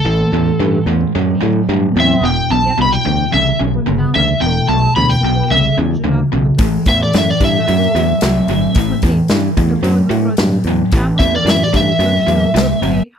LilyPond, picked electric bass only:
\new Staff \with { instrumentName = "Picked electric bass" } { \clef bass \time 4/4 \key a \dorian \tempo 4 = 111 a,,8 e,8 g,8 e,8 fis,8 a,8 g,8 e,8 | e,,8 b,,8 c,8 d,8 c,8 b,,8 g,,8 d,8 | e,,8 b,,8 d,8 b,,8 c,8 e,8 d,8 b,,8 | a,,8 e,8 fis,8 g,8 fis,8 e,8 c,8 g,,8 |
a,,8 e,8 g,8 e,8 fis,8 a,8 g,8 e,8 | a,,8 e,8 fis,8 g,8 fis,8 e,8 c,8 g,,8 | }